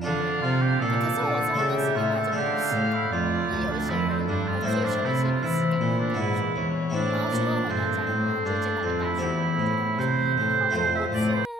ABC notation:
X:1
M:3/4
L:1/16
Q:1/4=78
K:Dm
V:1 name="Violin"
f4 d4 e4 | f4 d4 A4 | c4 c4 =B2 ^c2 | d2 c2 A8 |
[K:Cmix] G2 c8- c2 |]
V:2 name="Oboe"
D2 F G A4 A G F A | G3 E F3 D E C D F | C D E F E3 D E3 z | D4 C4 D2 C E |
[K:Cmix] E4 c4 c e d c |]
V:3 name="Harpsichord"
[DFA]8 [A,EA]4 | [A,D]12 | [A,CE]8 [=B,E]4 | [A,CE]12 |
[K:Cmix] [CG]8 [A,CF]4 |]
V:4 name="Harpsichord" clef=bass
D,2 C,2 B,,2 D,2 ^C,2 A,,2 | D,2 A,,2 F,,2 D,,2 F,,2 G,,2 | A,,2 C,2 E,2 B,,2 ^G,,2 E,,2 | A,,2 B,,2 G,,2 A,,2 G,,2 F,,2 |
[K:Cmix] E,,2 A,,2 C,2 A,,2 F,,2 A,,2 |]
V:5 name="Cello" clef=bass
D,2 C,2 B,,2 D,2 ^C,2 A,,2 | D,2 A,,2 F,,2 D,,2 F,,2 G,,2 | A,,2 C,2 E,2 B,,2 ^G,,2 E,,2 | A,,2 B,,2 G,,2 A,,2 G,,2 F,,2 |
[K:Cmix] E,,2 A,,2 C,2 A,,2 F,,2 A,,2 |]